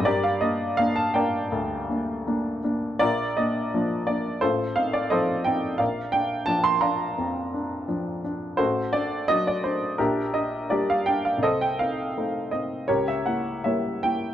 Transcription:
\new Staff \with { instrumentName = "Upright piano" } { \time 4/4 \key g \minor \tempo 4 = 84 << { <g' bes' d''>16 f''16 ees''8 f''16 a''16 <bes' d'' g''>2 r8 | <f' bes' d''>8 ees''4 d''8 <f' a' c''>8 f''16 d''16 <a' c'' ees''>8 g''8 | <bes' d'' f''>8 g''8 a''16 c'''16 <d'' f'' bes''>2 r8 | <fis' a' c''>8 d''8 ees''16 d''16 c''8 <d' g' bes'>8 ees''8 <g' bes' d''>16 f''16 g''16 f''16 |
<a' c'' ees''>16 g''16 f''4 ees''8 <g' ais' cis''>16 e''16 fis''8 <ais' cis'' e''>8 g''8 | } \\ { g,8 <bes d'>8 <bes d'>8 <bes d'>8 d,8 <bes d'>8 <bes d'>8 <bes d'>8 | bes,,8 <bes d'>8 <f bes d'>8 <bes d'>8 a,,8 <c' ees'>8 <f c' ees'>8 <c' ees'>8 | bes,,8 d'8 <f d'>8 d'8 f,8 d'8 <f d'>8 d'8 | a,,8 d'8 <fis d'>8 d'8 bes,,8 d'8 <g d'>8 d'8 |
c,8 <c' ees'>8 <a c' ees'>8 <c' ees'>8 cis,8 <ais e'>8 <g ais e'>8 <ais e'>8 | } >> }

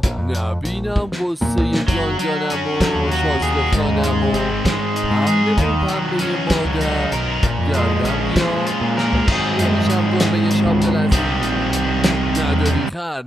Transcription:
<<
  \new Staff \with { instrumentName = "Overdriven electric guitar" } { \clef bass \time 6/8 \key aes \mixolydian \tempo 4. = 65 r2. | ges8 ges8 des'8 ges8 ges'8 aes'8 | aes,8 aes8 c'8 aes8 ees'8 aes'8 | ees8 ges8 des'8 ges8 ees'8 bes'8 |
bes,8 aes8 des'8 aes8 f'8 bes'8 | <aes, ees ges c' ees' aes'>2. | <c ees g c' g'>2. | }
  \new Staff \with { instrumentName = "Picked electric bass" } { \clef bass \time 6/8 \key aes \mixolydian bes,,16 f,8. bes,,8 r8. bes,8. | ges,,8 r4 r16 ees,8. ees,8 | aes,,16 ees,8. aes,,8 r8. aes,8. | ees,8 r4 r16 des,8. ces,8 |
bes,,16 f,8. bes,,8 r8. bes,8. | aes,8 ges,8 aes,4~ aes,16 des,8 r16 | c,8 bes,,8 c,4~ c,16 fes,8 r16 | }
  \new DrumStaff \with { instrumentName = "Drums" } \drummode { \time 6/8 <hh bd>8 hh8 hh8 <bd tommh>16 sn8 toml16 tomfh16 sn16 | <hh bd>8 hh8 hh8 <hh bd sn>8 hh8 hh8 | <hh bd>8 hh8 hh8 <hh bd sn>8 hh8 hh8 | <hh bd>8 hh8 hh8 <hh bd sn>8 hh8 hh8 |
<hh bd>8 hh8 hh8 <hh bd sn>8 hh8 sn16 tomfh16 | <cymc bd>8 hh8 hh8 <hh sn>8 hh8 hh8 | <hh bd>8 hh8 hh8 <hh sn>8 hh8 hh8 | }
>>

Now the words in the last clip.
نبینم قصه جان جانم و شازده خانم و پهلوون پنبه مادر. گردم بیا. نمیشم گربه شابدالعظیم نداری خر